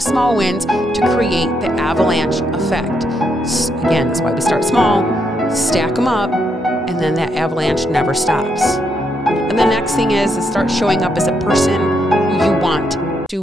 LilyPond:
<<
  \new Staff \with { instrumentName = "Upright piano" } { \time 6/8 \key e \major \tempo 4. = 63 <cis' gis' cis''>4 <gis' gis''>8 <fis' b' cis'' fis''>4 <e' e''>8 | <dis' g' ais' dis''>4. r8 gis''4 | <e' b' e''>4 <gis' gis''>8 <fis' a' cis'' fis''>4 <e' e''>8 | <dis' fis' b' dis''>4 <fis' fis''>8 <fis' dis'' fis''>4 r8 |
<e' gis' b' e''>8 <fis' fis''>8 <gis' gis''>8 <fis' cis'' fis''>4 <gis' gis''>8 | <a' cis'' fis'' a''>4. r8 fis''8 dis''8 | <cis' fis' gis' cis''>4 <gis' gis''>8 <e' gis' cis'' e''>4. | }
  \new Staff \with { instrumentName = "Upright piano" } { \clef bass \time 6/8 \key e \major <e,, e,>8 e8 gis8 <e,, e,>8 e8 gis8 | <dis,, dis,>8 dis8 g8 <dis,, dis,>8 dis8 b8 | <e,, e,>8 e8 fis8 <a,, a,>8 a8 cis'8 | <b,, b,>8 b8 fis8 b8 fis8 b8 |
<e,, e,>8 e8 gis8 cis,8 cis8 e8 | cis,8 cis8 a8 <dis,, dis,>8 dis8 fis8 | <fis,, fis,>8 fis8 gis8 cis,8 cis8 e8 | }
>>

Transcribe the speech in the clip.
small wins to create the avalanche effect. Again, that's why we start small, stack them up, and then that avalanche never stops. And the next thing is, is start showing up as a person who you want to